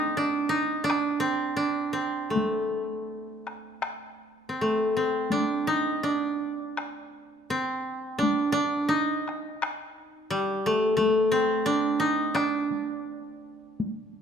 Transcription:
Already playing: koto A3 C4 D#4
0.17 koto D4
0.49 koto D#4
0.84 koto D4
0.90 taiko rim
1.20 koto C4
1.57 koto D4
1.93 koto C4
2.30 koto A3
2.36 taiko high
3.47 taiko rim
3.83 taiko rim
4.49 koto C4
4.61 koto A3
4.97 koto C4
5.31 koto D4, taiko high
5.67 koto D#4
6.03 koto D4
6.78 taiko rim
7.50 koto C4
8.19 koto D4, taiko high
8.52 koto D4
8.89 koto D#4
9.28 taiko rim
9.62 taiko rim
10.30 koto G3
10.66 koto A3
10.97 koto A3, taiko high
11.32 koto C4
11.66 koto D4
12.00 koto D#4
12.35 koto D4, taiko rim
12.71 taiko high
13.80 taiko high

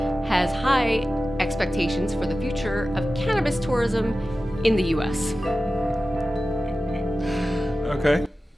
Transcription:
Already playing: sub bass D1, string machine G3 E4 G4, harp B3 D4 A4, vibraphone D4 D5 E5 G5
0.44 harp D4
0.64 vibraphone B4
0.80 harp B3
1.17 vibraphone B4
1.52 harp D4
1.72 vibraphone B4
1.87 harp A4
2.26 vibraphone B4
2.58 harp D4
2.94 harp B2, vibraphone C5
3.32 vibraphone B4
3.66 harp D4
4.01 harp A4
4.58 vibraphone A4
4.73 harp D4
5.09 harp B3
5.43 sub bass D1, string machine F3, vibraphone D4 A4 B4 E5
5.47 vibraphone F5
5.80 harp D4
6.16 harp A4
6.35 vibraphone A4
6.87 harp D4, vibraphone A4
7.23 harp B3
7.42 vibraphone A4
7.95 harp D4, vibraphone A4

